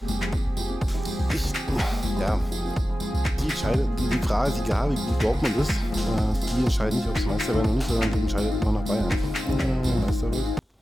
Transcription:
Already playing: F3 C4 G4 G#4
0.08 F1, tambourine, muted conga, high conga
0.21 F3, clap, tambourine, high conga
0.32 C4, kick, tambourine, muted conga, high conga
0.46 F1
0.57 F4, tambourine, muted conga, high conga
0.69 C4, tambourine
0.81 F1, kick, tambourine, muted conga, high conga
0.94 F3
1.05 F3, tambourine, high conga
1.19 C2, muted conga
1.30 C4, kick, clap, tambourine
1.43 F4, tambourine, muted conga, low conga
1.54 clap, tambourine
1.67 F1 C4, tambourine, muted conga, low conga
1.78 G#3, kick, clap, tambourine
1.92 A#3
2.03 F1, tambourine, muted conga, high conga
2.16 F3, tambourine
2.27 C4, kick, tambourine, muted conga, high conga
2.41 F1, high conga
2.52 F4, tambourine, muted conga
2.65 C4, tambourine
2.76 F1 F4, kick, tambourine, muted conga, high conga
2.89 F3
3.00 F3, tambourine, high conga
3.13 C2, tambourine, muted conga
3.25 C4, kick, clap, tambourine
3.38 F4, tambourine, muted conga, low conga
3.49 clap, tambourine
3.62 F1 C4, tambourine, muted conga, low conga
3.74 G#3, kick, tambourine
3.87 A#3
3.98 F1, tambourine, muted conga, high conga
4.11 F3, clap, tambourine, high conga
4.22 C4, kick, tambourine, muted conga, high conga
4.36 F1
4.45 F4, tambourine, muted conga, high conga
4.60 C4, tambourine
4.71 F1, kick, tambourine, muted conga, high conga
4.85 F3
4.96 F3, tambourine, high conga
5.08 C2, tambourine, muted conga
5.20 C4, kick, clap, tambourine
5.33 F4, tambourine, muted conga, low conga
5.45 clap, tambourine
5.58 F1 C4, tambourine, muted conga, low conga
5.69 G#3, kick, clap, tambourine, high conga
5.82 A#3
5.92 F1, tambourine, muted conga, high conga
6.06 F3, tambourine
6.17 C4, kick, tambourine, muted conga, high conga
6.31 F1, tambourine, high conga
6.41 F4, tambourine, muted conga
6.55 C4, tambourine
6.66 G#1 G#3, kick, tambourine, muted conga, high conga
6.80 G#3
6.90 G#3, tambourine, high conga
7.03 D#1, tambourine, muted conga
7.16 D#4, kick, clap, tambourine
7.28 G#4, tambourine, muted conga, low conga
7.40 clap, tambourine
7.52 G#1 D#4, tambourine, muted conga, low conga
7.64 C4, kick, tambourine
7.78 C4
7.88 G#1, tambourine, muted conga, high conga
8.02 G#3, clap, tambourine, high conga
8.13 D#4, kick, tambourine, muted conga, high conga
8.26 G#1
8.37 G#4, tambourine, muted conga, high conga
8.51 D#4, tambourine
8.62 G#1, kick, tambourine, muted conga, high conga
8.76 G#3
8.85 G#3, tambourine, high conga
8.99 D#1, tambourine, muted conga
9.11 D#4, kick, clap, tambourine
9.23 G#4, tambourine, muted conga, low conga
9.35 clap, tambourine
9.48 G#1 D#4, tambourine, muted conga, low conga
9.59 C4, kick, clap, tambourine, high conga
9.73 C4
9.83 G#1, tambourine, muted conga, high conga
9.97 G#3, tambourine
10.08 D#4, kick, tambourine, muted conga, high conga
10.21 G#1, high conga
10.32 G#4, tambourine, muted conga
10.46 D#4, tambourine

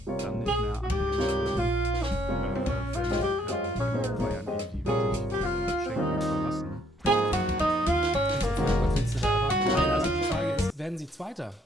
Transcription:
Already playing: F1
0.07 C3 G3 F4 A#4 C#5
0.19 cross-stick, closed hi-hat
0.34 A1
0.46 A#1 G#4, open hi-hat
0.74 closed hi-hat
0.81 F#4
0.90 G4, kick, ride
1.00 C#2
1.11 snare
1.18 C3 G3 F4 A#4 C#5, snare
1.28 cross-stick, closed hi-hat
1.46 snare, open hi-hat
1.55 A#1 F4, open hi-hat
1.85 closed hi-hat
1.93 snare
2.00 C#4, snare, open hi-hat
2.11 F1, open hi-hat
2.28 C3 G3 F4 A#4 C#5
2.55 C4, muted upright bass stroke, high tom
2.66 A#1 C#4, kick, ride
2.93 F4, closed hi-hat
3.03 snare
3.09 G#3 C#4 G4 C5 D#5, snare, open hi-hat
3.19 F2 G4, open hi-hat
3.23 G4
3.39 G#4
3.48 G#3 C#4 F4 G4 C5 D#5, cross-stick, closed hi-hat
3.64 open hi-hat
3.75 A#1 C#4, open hi-hat
3.80 C#4
3.93 F3 A#3 D#4 G#4 C5
4.04 closed hi-hat
4.18 A1 F3 A#3 D#4 G#4 C#5, open hi-hat
4.30 F2, open hi-hat
4.46 G#3 C#4 G4 C5 D#5
4.59 cross-stick, closed hi-hat
4.74 C2
4.85 A#1 C3 G3 F4 G#4 A#4 C#5, open hi-hat
5.12 G#1, closed hi-hat
5.30 G4, open hi-hat
5.40 F1 F4, open hi-hat
5.45 F4
5.68 C#2, cross-stick, closed hi-hat
5.84 C4, open hi-hat
5.90 C4
5.96 D#2 G3 C4 C#4 D#4 F4 A#4
6.01 D#4
6.13 D#4
6.17 D#4
7.04 G#2 F3 A#3 D#4 G#4 C5 G#5, ride
7.32 F#2 F#4 F#5, hi-hat pedal, ride
7.49 kick, ride
7.59 F2 D#4 D#5, ride
7.86 D#2 F4 F5, hi-hat pedal, ride
8.03 snare, ride
8.13 G#1 C#4 C#5, ride
8.29 snare, ride
8.40 F#1 A#3 A#4, hi-hat pedal, ride
8.57 D#3 G#3 C#4 F#4 A#4, ride
8.67 F1, snare, ride
8.84 kick
8.96 A#1, hi-hat pedal, ride
9.12 ride
9.22 G#1 G#4 G#5, ride
9.49 C2 F#4 F#5, hi-hat pedal, ride
9.60 snare
9.66 C3 F#3 F4 A#4 C#5, snare, ride
9.75 C#2 D#4 D#5, ride
10.01 F4 F5, hi-hat pedal, ride
10.05 D#2
10.21 snare
10.30 G#2 C#4 C#5, ride
10.57 F#2 A#3 A#4, hi-hat pedal, ride

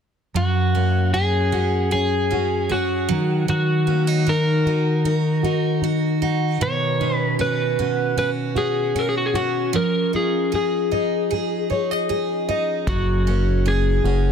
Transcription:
0.34 F#2 F#3 F#4
0.74 A#3 C#4
1.13 C#4 G#4
1.52 C#4 F#4
1.91 C#4 G#4
2.31 C#4 F#4
2.69 C#4 F#4 G#4
3.09 D#3 F#3
3.48 D#3 F#3 F#4
3.87 A#3 C#4
4.07 D#4
4.26 D#4 F#4 A#4
4.66 D#4 F#4
5.04 D#4 F#4
5.43 D#4 F#4
5.81 D#4 F#4
6.22 D#4 F#4
6.61 B2 D#3 C#5
7.00 C#4 D#4
7.16 B4
7.39 C#4 F#4 B4
7.79 C#4 F#4
8.17 C#4 F#4 B4
8.55 C#4 F#4 G#4
8.95 C#4 F#4
8.99 A#4
9.09 G#4
9.18 F#4
9.26 G#4
9.34 C#4 F#4
9.73 F3 C#4 A#4
10.13 D#4 F4 G#4
10.52 G#4
10.91 D#4 D#5
11.31 G#4
11.70 D#4 C#5
11.91 D#5
12.09 G#4
12.49 D#4 D#5
12.87 F#1 F#2 F#4, kick
13.27 A#3 C#4
13.66 C#4 G#4
14.04 F#1 C#4 F#4

